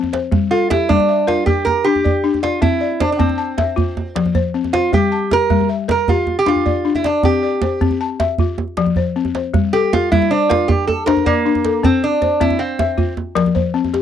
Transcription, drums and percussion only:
0.03 djembe tone
0.13 djembe slap
0.32 djembe slap, djembe tone, djembe bass
0.62 djembe slap
0.71 djembe slap, djembe tone
0.90 djembe bass
1.00 djembe tone
1.28 djembe slap
1.38 djembe slap
1.47 djembe bass
1.67 djembe tone
1.95 djembe tone
2.06 djembe bass
2.34 djembe tone
2.44 djembe slap
2.62 djembe slap, djembe tone, djembe bass
2.91 djembe slap
3.00 djembe slap, djembe tone
3.20 djembe bass
3.29 djembe tone
3.58 djembe slap, djembe tone
3.68 djembe slap
3.78 djembe bass
3.97 djembe tone
4.16 djembe slap
4.26 djembe tone
4.35 djembe bass
4.64 djembe tone
4.74 djembe slap
4.93 djembe slap, djembe tone, djembe bass
5.22 djembe slap
5.31 djembe slap, djembe tone
5.50 djembe bass
5.60 djembe tone
5.89 djembe slap, djembe tone
5.98 djembe slap
6.08 djembe bass
6.27 djembe tone
6.46 djembe slap
6.56 djembe tone
6.66 djembe bass
6.95 djembe tone
7.04 djembe slap
7.23 djembe slap, djembe tone, djembe bass
7.52 djembe slap
7.62 djembe slap, djembe tone
7.81 djembe slap, djembe bass
7.91 djembe slap, djembe tone
8.20 djembe slap, djembe tone
8.38 djembe bass
8.48 djembe slap
8.58 djembe tone
8.68 djembe slap
8.77 djembe slap
8.86 djembe tone
8.96 djembe slap, djembe bass
9.25 djembe slap, djembe tone
9.35 djembe slap
9.44 djembe slap
9.54 djembe slap, djembe tone, djembe bass
9.83 djembe slap
9.93 djembe slap, djembe tone
10.12 djembe bass
10.22 djembe tone
10.51 djembe slap, djembe tone
10.60 djembe slap
10.69 djembe bass
10.89 djembe tone
11.08 djembe slap
11.17 djembe tone
11.26 djembe bass
11.55 djembe tone
11.65 djembe slap
11.84 djembe slap, djembe tone, djembe bass
12.12 djembe slap
12.22 djembe tone
12.41 djembe bass
12.51 djembe tone
12.79 djembe slap, djembe tone
12.89 djembe slap
12.98 djembe bass
13.17 djembe tone
13.37 djembe slap
13.46 djembe tone
13.56 djembe bass
13.84 djembe tone
13.94 djembe slap

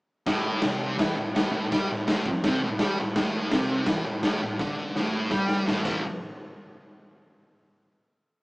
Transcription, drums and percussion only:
0.26 kick, snare, crash
0.62 snare, crash
0.99 kick, snare, crash
1.36 snare, crash
1.72 kick, snare, crash
2.08 snare, crash
2.26 kick
2.44 kick, snare, crash
2.79 snare, crash
3.16 kick, snare, crash
3.51 snare, crash
3.86 kick, snare, crash
4.23 snare, crash
4.59 kick, snare
4.96 snare
5.31 kick, snare
5.49 snare
5.67 snare
5.85 kick, crash

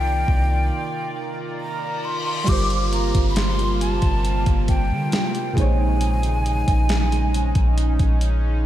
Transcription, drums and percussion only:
0.28 kick
2.48 kick, closed hi-hat, crash
2.70 closed hi-hat
2.93 closed hi-hat
3.15 kick, closed hi-hat
3.36 snare, closed hi-hat
3.59 closed hi-hat
3.81 closed hi-hat
4.02 kick, closed hi-hat
4.25 closed hi-hat
4.46 kick, closed hi-hat
4.68 kick, closed hi-hat
5.12 snare, closed hi-hat
5.35 closed hi-hat
5.57 kick, closed hi-hat
6.01 closed hi-hat
6.23 closed hi-hat
6.46 closed hi-hat
6.68 kick, closed hi-hat
6.89 snare, closed hi-hat
7.12 closed hi-hat
7.34 closed hi-hat
7.55 kick, closed hi-hat
7.78 closed hi-hat
7.99 kick, closed hi-hat
8.21 closed hi-hat

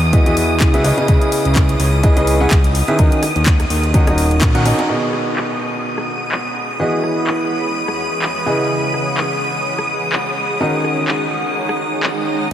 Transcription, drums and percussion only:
0.13 kick, closed hi-hat
0.26 closed hi-hat
0.37 open hi-hat
0.60 kick, clap, closed hi-hat
0.74 closed hi-hat
0.84 open hi-hat
0.98 closed hi-hat
1.08 kick, closed hi-hat
1.22 closed hi-hat
1.32 open hi-hat
1.45 closed hi-hat
1.55 kick, clap, closed hi-hat
1.69 closed hi-hat
1.80 open hi-hat
2.03 kick, closed hi-hat
2.17 closed hi-hat
2.27 open hi-hat
2.51 kick, clap, closed hi-hat
2.64 closed hi-hat
2.75 open hi-hat
2.88 closed hi-hat
2.99 kick, closed hi-hat
3.12 closed hi-hat
3.23 cross-stick, open hi-hat
3.36 closed hi-hat
3.46 kick, clap, closed hi-hat
3.60 cross-stick, closed hi-hat
3.70 open hi-hat
3.84 closed hi-hat
3.94 kick, closed hi-hat
4.07 cross-stick, closed hi-hat
4.18 open hi-hat
4.31 closed hi-hat
4.41 kick, clap, closed hi-hat
4.55 closed hi-hat
4.66 open hi-hat
4.79 closed hi-hat
4.89 crash
5.13 cross-stick
5.37 clap
5.98 cross-stick
6.32 clap
7.04 cross-stick
7.27 clap
7.88 cross-stick
8.22 clap
8.94 cross-stick
9.17 clap
9.79 cross-stick
10.12 clap
10.84 cross-stick
11.08 clap
11.69 cross-stick
12.03 clap

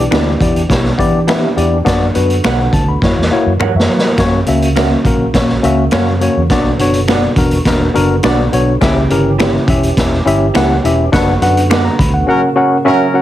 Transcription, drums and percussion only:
0.12 finger snap, snare, closed hi-hat
0.41 kick, closed hi-hat
0.56 closed hi-hat
0.70 kick, snare, closed hi-hat
0.85 snare
0.99 kick, closed hi-hat
1.28 finger snap, snare, closed hi-hat
1.58 closed hi-hat
1.86 kick, snare, closed hi-hat
2.15 closed hi-hat
2.30 closed hi-hat
2.44 finger snap, snare, closed hi-hat
2.73 kick, closed hi-hat
3.02 kick, snare
3.22 snare
3.60 finger snap, mid tom
3.80 snare
3.99 snare
4.18 kick, snare, closed hi-hat
4.46 closed hi-hat
4.62 closed hi-hat
4.76 finger snap, snare, closed hi-hat
5.05 kick, closed hi-hat
5.34 kick, snare, closed hi-hat
5.49 snare
5.64 closed hi-hat
5.91 finger snap, snare, closed hi-hat
6.21 closed hi-hat
6.50 kick, snare, closed hi-hat
6.79 closed hi-hat
6.93 closed hi-hat
7.08 finger snap, snare, closed hi-hat
7.36 kick, closed hi-hat
7.51 closed hi-hat
7.65 kick, snare, closed hi-hat
7.95 closed hi-hat
8.23 finger snap, snare, closed hi-hat
8.53 closed hi-hat
8.81 kick, snare, closed hi-hat
9.10 closed hi-hat
9.39 finger snap, snare, closed hi-hat
9.68 kick, closed hi-hat
9.83 closed hi-hat
9.97 kick, snare, closed hi-hat
10.13 snare
10.27 closed hi-hat
10.54 finger snap, snare, closed hi-hat
10.85 closed hi-hat
11.13 kick, snare, closed hi-hat
11.42 closed hi-hat
11.57 closed hi-hat
11.70 finger snap, snare, closed hi-hat
11.99 kick, closed hi-hat

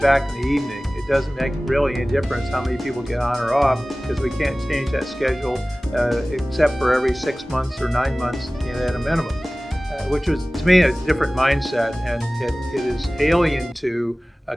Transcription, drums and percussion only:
0.01 closed hi-hat
0.15 closed hi-hat
0.29 closed hi-hat
0.42 kick, snare, closed hi-hat
0.57 snare
0.70 closed hi-hat
0.84 kick, closed hi-hat
0.98 closed hi-hat
1.13 snare
1.40 high tom
1.54 high tom
1.68 mid tom
1.95 floor tom
2.09 floor tom
2.23 kick, crash
2.37 closed hi-hat
2.51 closed hi-hat
2.65 kick, closed hi-hat
2.80 snare
2.93 closed hi-hat
3.06 closed hi-hat
3.20 closed hi-hat
3.34 closed hi-hat
3.48 closed hi-hat
3.62 kick, closed hi-hat
3.76 closed hi-hat
3.90 snare
4.03 closed hi-hat
4.17 kick, closed hi-hat
4.31 closed hi-hat
4.45 kick, closed hi-hat
4.59 closed hi-hat
4.73 closed hi-hat
4.86 kick, closed hi-hat
5.01 snare
5.14 closed hi-hat
5.28 kick, closed hi-hat
5.42 closed hi-hat
5.55 closed hi-hat
5.69 closed hi-hat
5.83 kick, closed hi-hat
5.97 closed hi-hat
6.12 snare
6.25 closed hi-hat
6.39 kick, closed hi-hat
6.52 snare, closed hi-hat
6.67 closed hi-hat
6.80 closed hi-hat
6.94 closed hi-hat
7.08 kick, snare, closed hi-hat
7.23 snare
7.36 closed hi-hat
7.50 closed hi-hat
7.63 closed hi-hat
7.77 closed hi-hat
7.91 closed hi-hat
8.05 kick, closed hi-hat
8.19 closed hi-hat
8.33 snare
8.47 closed hi-hat
8.60 kick, closed hi-hat
8.74 snare, closed hi-hat
8.88 kick, closed hi-hat
9.02 closed hi-hat
9.15 closed hi-hat
9.29 kick, snare, closed hi-hat
9.44 snare
9.57 snare, closed hi-hat
9.71 kick, closed hi-hat
9.84 closed hi-hat
9.98 closed hi-hat
10.12 closed hi-hat
10.26 kick, closed hi-hat
10.39 closed hi-hat
10.54 snare
10.67 closed hi-hat
10.82 kick, open hi-hat
10.95 snare, closed hi-hat
11.09 kick, closed hi-hat
11.23 closed hi-hat
11.37 closed hi-hat
11.51 kick, closed hi-hat
11.65 snare
11.79 snare, closed hi-hat
11.93 closed hi-hat
12.06 closed hi-hat
12.20 closed hi-hat
12.34 closed hi-hat
12.48 kick, closed hi-hat
12.62 closed hi-hat
12.77 snare
12.90 closed hi-hat
13.04 kick, closed hi-hat
13.18 snare, closed hi-hat
13.32 kick, closed hi-hat
13.46 closed hi-hat
13.60 closed hi-hat

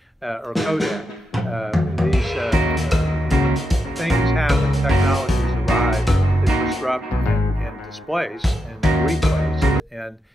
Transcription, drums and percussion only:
0.56 snare
0.80 snare
1.34 mid tom
1.73 floor tom
1.98 floor tom
2.13 kick, crash
2.52 kick, closed hi-hat
2.77 closed hi-hat
2.91 kick, cross-stick, closed hi-hat
3.30 kick, closed hi-hat
3.56 closed hi-hat
3.70 kick, closed hi-hat
3.96 closed hi-hat
4.10 kick, closed hi-hat
4.49 kick, cross-stick, closed hi-hat
4.73 closed hi-hat
4.89 kick, open hi-hat
5.14 closed hi-hat
5.29 kick, closed hi-hat
5.68 kick, closed hi-hat
5.93 closed hi-hat
6.07 kick, cross-stick, closed hi-hat
6.46 kick, closed hi-hat
6.72 closed hi-hat
8.44 kick, closed hi-hat
8.83 kick, closed hi-hat
9.08 closed hi-hat
9.22 kick, cross-stick, closed hi-hat
9.62 kick, closed hi-hat

